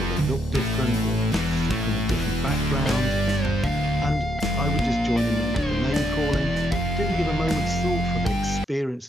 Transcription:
Already playing: fingered electric bass F1, distorted electric guitar F2 F3
0.17 fingered electric bass D1, distorted electric guitar D2, open hi-hat
0.55 fingered electric bass A1, distorted electric guitar A2 A3, kick, open hi-hat
0.94 open hi-hat
1.32 fingered electric bass E1, distorted electric guitar E2 E3, snare, open hi-hat
1.70 fingered electric bass A1, distorted electric guitar A2 A3, kick, open hi-hat
2.09 fingered electric bass E1, distorted electric guitar E2 E3, kick, open hi-hat
2.48 fingered electric bass D1, distorted electric guitar D2 D3, open hi-hat
2.86 fingered electric bass G1, distorted electric guitar G2 G3, lead electric guitar D5, snare, open hi-hat
3.28 snare
3.45 lead electric guitar C5, floor tom
3.64 fingered electric bass D1, distorted electric guitar D2 D3, lead electric guitar F5, kick, open hi-hat
4.03 fingered electric bass D1, distorted electric guitar D2
4.39 fingered electric bass F1, distorted electric guitar F2, lead electric guitar F5, snare, open hi-hat
4.44 distorted electric guitar F3
4.79 fingered electric bass A#1, distorted electric guitar A#2 A#3, kick
5.16 lead electric guitar D5, open hi-hat
5.55 fingered electric bass D1, distorted electric guitar D2 D3, lead electric guitar C5, kick
5.94 lead electric guitar D5, snare, open hi-hat
6.33 fingered electric bass E1, distorted electric guitar E2 E3, kick
6.55 snare
6.71 fingered electric bass F1, distorted electric guitar F2 F3, lead electric guitar F5, kick, open hi-hat
7.11 fingered electric bass E1, distorted electric guitar E2 E3
7.48 fingered electric bass F1, distorted electric guitar F2 F3, lead electric guitar F5, snare, open hi-hat
8.26 fingered electric bass G1, distorted electric guitar G2 G3, lead electric guitar G5, kick, open hi-hat

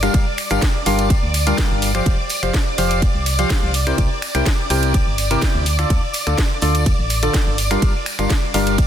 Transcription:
Already playing: analog synth pad D5 D6
0.03 synth stab G3 D4 F4 G4 A#4 F5, finger snap, closed hi-hat, tambourine
0.14 fm bass G1, kick, closed hi-hat, ride, tambourine
0.38 finger snap, open hi-hat, tambourine
0.50 fm bass G1, synth stab G3 D4 F4 G4 A#4 F5, finger snap, closed hi-hat, tambourine
0.62 kick, snare, closed hi-hat, ride
0.86 fm bass G1, synth stab G3 D4 F4 G4 A#4 F5, open hi-hat, tambourine
0.98 closed hi-hat, tambourine
1.10 kick, closed hi-hat, ride, tambourine
1.23 fm bass D2
1.34 open hi-hat, tambourine
1.47 synth stab G3 D4 F4 G4 A#4 F5, closed hi-hat, tambourine
1.58 kick, snare, closed hi-hat, ride
1.71 fm bass G1
1.82 open hi-hat, tambourine
1.94 synth stab F3 G4 C5 F5, finger snap, closed hi-hat, tambourine
2.06 fm bass F1, kick, closed hi-hat, ride
2.29 open hi-hat, tambourine
2.43 fm bass F1, synth stab F3 G4 C5 F5, finger snap, closed hi-hat
2.54 kick, snare, closed hi-hat, ride, tambourine
2.78 fm bass F1, synth stab F3 G4 C5 F5, open hi-hat, tambourine
2.91 closed hi-hat, tambourine
3.02 kick, closed hi-hat, ride
3.15 fm bass C2
3.26 open hi-hat, tambourine
3.39 synth stab F3 G4 C5 F5, closed hi-hat, tambourine
3.50 kick, snare, closed hi-hat, ride
3.63 fm bass C2
3.74 open hi-hat, tambourine
3.87 synth stab C3 E4 G4 A#4 C5 G5, finger snap, closed hi-hat, tambourine
3.98 fm bass C2, kick, closed hi-hat, ride, tambourine
4.22 finger snap, open hi-hat, tambourine
4.34 fm bass C2, synth stab C3 E4 G4 A#4 C5 G5, finger snap, closed hi-hat, tambourine
4.46 kick, snare, closed hi-hat, ride, tambourine
4.70 fm bass C2, synth stab C3 E4 G4 A#4 C5 G5, open hi-hat, tambourine
4.83 closed hi-hat, tambourine
4.94 kick, closed hi-hat, ride, tambourine
5.07 fm bass G1
5.18 open hi-hat, tambourine
5.31 synth stab C3 E4 G4 A#4 C5 G5, closed hi-hat, tambourine
5.42 kick, snare, closed hi-hat, ride, tambourine
5.55 fm bass D2
5.66 open hi-hat, tambourine
5.79 synth stab D3 F4 A4 D5, finger snap, closed hi-hat, tambourine
5.90 fm bass D2, kick, closed hi-hat, ride, tambourine
6.14 open hi-hat, tambourine
6.27 fm bass D2, synth stab D3 F4 A4 D5, finger snap, closed hi-hat
6.38 kick, snare, closed hi-hat, ride
6.62 fm bass D2, synth stab D3 F4 A4 D5, open hi-hat, tambourine
6.75 closed hi-hat, tambourine
6.86 kick, closed hi-hat, ride, tambourine
6.99 fm bass A1
7.10 open hi-hat, tambourine
7.22 synth stab D3 F4 A4 D5, closed hi-hat, tambourine
7.34 kick, snare, closed hi-hat, ride
7.47 fm bass G1
7.58 open hi-hat, tambourine
7.71 synth stab G3 D4 F4 G4 A#4 F5, finger snap, closed hi-hat, tambourine
7.82 fm bass G1, kick, closed hi-hat, ride, tambourine
8.06 finger snap, open hi-hat, tambourine
8.19 fm bass G1, synth stab G3 D4 F4 G4 A#4 F5, finger snap, closed hi-hat, tambourine
8.29 kick, snare, closed hi-hat, ride, tambourine
8.54 fm bass G1, synth stab G3 D4 F4 G4 A#4 F5, open hi-hat, tambourine
8.67 closed hi-hat, tambourine
8.78 kick, closed hi-hat, ride, tambourine

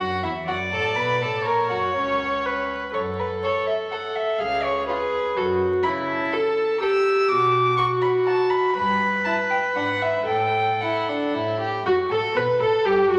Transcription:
Already playing: violin F#4
0.00 cello F#2, violin F#5
0.23 cello E2, violin E4 E5
0.47 cello F#2, violin F#4 F#5, viola D5
0.72 cello A2, violin A4 A5
0.96 cello B2, violin B4 B5
1.20 cello A2, violin A4 A5
1.45 cello A#2, violin A#4 A#5, viola C#5
1.70 cello F#2, violin F#4 F#5
1.94 cello C#2, violin C#4 C#5
2.46 viola B4
2.94 cello F#2, viola A4, violin C#5
3.19 violin B4
3.43 violin A4 C#5
3.67 violin E5
3.91 violin A4 F#5
4.15 violin E5
4.39 cello C#2, viola G#4, violin F5
4.63 violin C#5
4.87 violin F4 B4, viola G#4
5.36 cello F#2, viola F#4, violin A4
5.83 cello C#3, viola E4, violin B5
6.07 violin A5
6.33 violin A4, viola A4
6.81 viola G4, violin A4 E6
7.29 cello B2, viola F#4, violin D6
7.77 viola F#4, violin F#4 C#6
8.02 violin B5
8.26 violin F#4 A5
8.50 violin B5
8.76 cello G2, viola B4, violin B5
9.25 violin E4 A5
9.50 violin G5
9.75 cello G#2, violin D4 F#5
10.02 violin E5
10.27 cello A2, viola A4, violin G5
10.81 violin E4 F#5
11.09 violin D4
11.33 cello A2, violin E4
11.60 violin G4
11.85 cello F#2, violin F#4, viola F#4
12.10 cello A2, violin A4, viola A4
12.35 cello B2, violin B4, viola B4
12.60 cello A2, violin A4, viola A4
12.85 cello G2, viola G4, violin G4
13.10 cello F#2, viola F#4, violin F#4

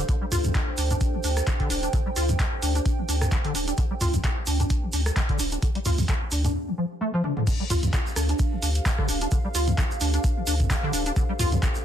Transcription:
Already playing: analog synth pad D4 A4 C5, ambient pad G4 C5 F5
0.09 acid bass D3, analog synth pad G5, kick, closed hi-hat, shaker
0.21 acid bass G3
0.32 sub bass D2, acid bass F4, mid tom, open hi-hat, shaker
0.44 acid bass C3, closed hi-hat, mid tom, shaker
0.54 acid bass D3, kick, clap, closed hi-hat, shaker
0.77 sub bass D2, acid bass D4, open hi-hat, shaker
0.90 acid bass D4, closed hi-hat, mid tom, shaker
1.01 kick, closed hi-hat, shaker
1.14 acid bass D3
1.24 sub bass D2, acid bass D4, open hi-hat, shaker
1.37 cross-stick, closed hi-hat, shaker
1.47 acid bass D3, kick, clap, closed hi-hat, shaker
1.60 acid bass D3, kick, closed hi-hat
1.70 sub bass D1, acid bass D4, open hi-hat, shaker
1.83 acid bass D4, closed hi-hat, shaker
1.93 acid bass D3, kick, closed hi-hat, shaker
2.06 acid bass G3
2.16 sub bass D2, acid bass F4, open hi-hat, shaker
2.29 acid bass C3, closed hi-hat, mid tom, shaker
2.39 acid bass D3, kick, clap, closed hi-hat, shaker
2.62 sub bass D2, acid bass D4, open hi-hat, shaker
2.75 acid bass D4, closed hi-hat, shaker
2.86 kick, closed hi-hat, shaker
2.98 acid bass D3
3.09 sub bass D2, acid bass D4, open hi-hat, shaker
3.21 cross-stick, closed hi-hat, mid tom, shaker
3.31 acid bass D3, kick, clap, closed hi-hat, shaker
3.44 acid bass D3, closed hi-hat
3.55 sub bass D1, acid bass D4, open hi-hat, shaker
3.68 acid bass D4, closed hi-hat, shaker
3.77 acid bass D3, kick, closed hi-hat, shaker
3.91 acid bass G3
4.01 sub bass D2, acid bass F4, mid tom, open hi-hat, shaker
4.14 acid bass C3, closed hi-hat, mid tom, shaker
4.24 acid bass D3, kick, clap, closed hi-hat, shaker
4.46 sub bass D2, acid bass D4, open hi-hat, shaker
4.60 acid bass D4, closed hi-hat, mid tom, shaker
4.70 kick, closed hi-hat, shaker
4.83 acid bass D3
4.93 sub bass D2, acid bass D4, open hi-hat, shaker
5.06 cross-stick, closed hi-hat, shaker
5.16 acid bass D3, kick, clap, closed hi-hat, shaker
5.29 acid bass D3, kick, closed hi-hat
5.39 sub bass D1, acid bass D4, open hi-hat, shaker
5.51 acid bass D4, closed hi-hat, shaker
5.62 acid bass D3, kick, closed hi-hat, shaker
5.75 acid bass G3, closed hi-hat
5.85 sub bass D2, acid bass F4, mid tom, open hi-hat, shaker
5.98 acid bass C3, mid tom, open hi-hat, shaker
6.09 acid bass D3, kick, clap, closed hi-hat, shaker
6.31 sub bass D2, acid bass D4, open hi-hat, shaker
6.44 acid bass D4, closed hi-hat, mid tom, shaker
6.68 acid bass D3
6.78 acid bass F3
7.01 acid bass A3
7.14 acid bass F3
7.24 acid bass D4, high tom
7.37 acid bass D3, mid tom
7.47 acid bass D3, analog synth pad D4 A4 C5 F5, ambient pad G4, kick, closed hi-hat, crash, shaker
7.60 acid bass G3
7.65 ambient pad F5
7.70 sub bass D2, acid bass F4, mid tom, open hi-hat, shaker
7.83 acid bass C3, closed hi-hat, mid tom, shaker
7.93 acid bass D3, kick, clap, closed hi-hat, shaker
8.07 shaker
8.16 sub bass D2, acid bass D4, cross-stick, open hi-hat, shaker
8.29 acid bass D4, closed hi-hat, shaker
8.39 kick, closed hi-hat, shaker
8.52 acid bass D3
8.62 sub bass D2, acid bass D4, open hi-hat, shaker
8.75 closed hi-hat, shaker
8.85 acid bass D3, kick, clap, closed hi-hat, shaker
8.98 acid bass D3, kick, cross-stick
9.09 sub bass D1, acid bass D4, open hi-hat, shaker
9.21 acid bass D4, closed hi-hat, shaker
9.31 acid bass D3, kick, closed hi-hat, shaker
9.45 acid bass G3
9.55 sub bass D2, acid bass F4, open hi-hat, shaker
9.68 acid bass C3, closed hi-hat, mid tom, shaker
9.78 acid bass D3, kick, clap, closed hi-hat, shaker
9.91 shaker
10.01 sub bass D2, acid bass D4, open hi-hat, shaker
10.13 acid bass D4, closed hi-hat, shaker
10.24 kick, closed hi-hat, shaker
10.37 acid bass D3
10.47 sub bass D2, acid bass D4, open hi-hat, shaker
10.60 kick, closed hi-hat, mid tom, shaker
10.70 acid bass D3, kick, clap, closed hi-hat, shaker
10.83 acid bass D3
10.93 sub bass D1, acid bass D4, open hi-hat, shaker
11.06 acid bass D4, closed hi-hat, shaker
11.16 acid bass D3, analog synth pad G5, kick, closed hi-hat, shaker
11.29 acid bass G3
11.39 sub bass D2, acid bass F4, mid tom, open hi-hat, shaker
11.52 acid bass C3, closed hi-hat, mid tom, shaker
11.62 acid bass D3, kick, clap, closed hi-hat, shaker
11.75 shaker

